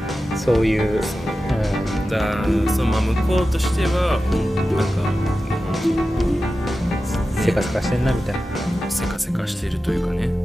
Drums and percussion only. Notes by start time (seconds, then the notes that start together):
0.09 snare, open hi-hat
0.55 kick, open hi-hat
1.03 snare, open hi-hat
1.49 kick, high tom
1.63 snare
1.86 snare
1.97 kick
2.20 kick
2.33 floor tom
2.44 kick, open hi-hat
2.93 snare, open hi-hat
3.38 kick, open hi-hat
3.63 snare
3.85 snare, open hi-hat
4.32 kick, open hi-hat
4.80 snare, open hi-hat
5.26 kick, open hi-hat
5.74 snare, open hi-hat
6.20 kick, open hi-hat
6.67 snare, open hi-hat
7.14 kick, open hi-hat
7.61 snare, open hi-hat
8.08 kick, open hi-hat
8.55 snare, open hi-hat
9.03 kick, snare